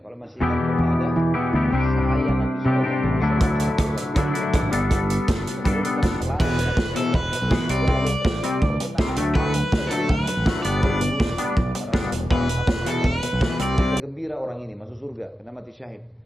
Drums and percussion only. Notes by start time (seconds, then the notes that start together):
3.41 kick, closed hi-hat
3.60 closed hi-hat
3.78 kick, cross-stick, closed hi-hat
3.97 closed hi-hat
4.16 kick, closed hi-hat
4.35 closed hi-hat
4.54 kick, cross-stick, closed hi-hat
4.72 closed hi-hat
4.91 kick, closed hi-hat
5.10 closed hi-hat
5.28 kick, snare, closed hi-hat
5.47 closed hi-hat
5.65 kick, closed hi-hat
5.85 closed hi-hat
6.03 kick, snare, closed hi-hat
6.21 closed hi-hat
6.40 kick, crash
6.59 closed hi-hat
6.77 kick, snare
6.96 closed hi-hat
7.14 kick
7.33 closed hi-hat
7.51 kick, snare
7.69 closed hi-hat
7.88 kick
8.06 closed hi-hat
8.25 kick, snare
8.43 closed hi-hat
8.62 kick
8.80 closed hi-hat
8.98 kick, snare
9.16 closed hi-hat
9.35 kick
9.54 closed hi-hat
9.72 kick, snare
9.91 closed hi-hat
10.09 kick
10.27 closed hi-hat
10.46 kick, snare
10.64 closed hi-hat
10.83 kick
11.01 closed hi-hat
11.20 kick, snare
11.38 closed hi-hat
11.57 kick
11.75 closed hi-hat
11.94 kick, snare
12.12 closed hi-hat
12.31 kick
12.49 closed hi-hat
12.67 kick, snare
12.86 closed hi-hat
13.04 kick
13.23 closed hi-hat
13.41 kick, snare
13.59 closed hi-hat
13.78 kick
13.97 closed hi-hat